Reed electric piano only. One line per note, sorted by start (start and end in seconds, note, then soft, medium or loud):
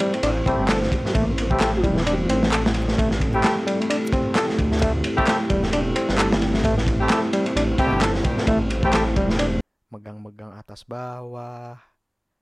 0.00 0.12 G3 medium
0.14 0.18 A3 medium
0.23 0.29 D4 loud
0.46 0.68 C4 medium
0.69 0.79 A4 medium
1.05 1.14 A3 medium
1.15 1.25 A3 medium
1.60 1.70 A4 medium
1.84 1.96 G3 loud
1.97 2.01 A3 medium
2.07 2.12 D4 medium
2.30 2.52 C4 medium
2.52 2.62 A4 loud
2.89 2.97 A3 medium
2.99 3.08 A3 medium
3.44 3.54 A4 loud
3.67 3.79 G3 loud
3.80 3.84 A3 medium
3.90 3.96 D4 loud
4.13 4.35 C4 loud
4.36 4.46 A4 loud
4.72 4.81 A3 medium
4.82 4.91 A3 medium
5.27 5.37 A4 medium
5.50 5.62 G3 loud
5.63 5.67 A3 medium
5.73 5.79 D4 loud
5.96 6.18 C4 medium
6.19 6.28 A4 loud
6.55 6.64 A3 medium
6.65 6.74 A3 medium
7.10 7.20 A4 loud
7.33 7.45 G3 loud
7.47 7.51 A3 medium
7.56 7.62 D4 loud
7.79 8.01 C4 loud
8.02 8.12 A4 loud
8.38 8.47 A3 medium
8.48 8.58 A3 medium
8.94 9.03 A4 loud
9.17 9.28 G3 medium
9.30 9.34 A3 medium
9.39 9.45 D4 loud